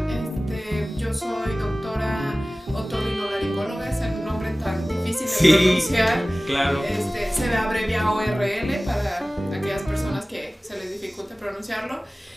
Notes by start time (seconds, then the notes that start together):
Already playing: D#4
0.00 G#1
0.11 D#3 G#3 A3 C4 F#4
0.36 C2
0.70 D#2 D#3 G#3 A3 C4 F#4
0.97 C#2
1.22 F4
1.45 G#1 C3 F3 A#3 D#4 G4
1.84 muted fingered electric bass stroke
1.89 G4
1.95 C#2 F4
2.07 C3 F3 A#3 D#4 G4
2.19 C#3
2.33 C#2
2.57 muted fingered electric bass stroke
2.66 C#2 C3 F3 A#3 D#4 G4
2.93 C2 G4
3.41 G2 E3 A3 D4 G4 C5
3.66 E4
3.81 muted fingered electric bass stroke
3.91 A#1
4.03 E3 A3 D4 G4 A4
4.30 E2
4.41 D2
4.65 E2 E3 A3 D4 G4 D5
4.90 F2 A4
5.14 C5
5.40 C2 E3 A3 D4 G4 C5
5.78 muted fingered electric bass stroke
5.87 F2 A4
6.03 E3 A3 D4 G4 D5
6.15 F3
6.26 F2 G4
6.53 muted fingered electric bass stroke
6.60 E3 A3 F4
6.64 F2 D4 G4 C5
6.89 G2
7.37 D2 G3 B3 D4 F4 A4
7.77 muted fingered electric bass stroke
7.88 F2
8.00 G3 B3 D4 F4 G4
8.27 B2
8.38 G5
8.62 D2 G3 B3 D4 F4 G4 C5
8.87 C2
9.20 D4
9.37 G2 D3 G3 C4 F4 A#4
9.62 G4
9.76 muted fingered electric bass stroke
9.85 C2 D#4
10.00 D3 G3 C4 F4 A#4
10.11 C3 D4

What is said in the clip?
Este, yo soy doctora otorrinolaringóloga, es un nombre tan difícil de Sí, pronunciar. Claro. Este, se abrevia ORL para aquellas personas que se les dificulte pronunciarlo.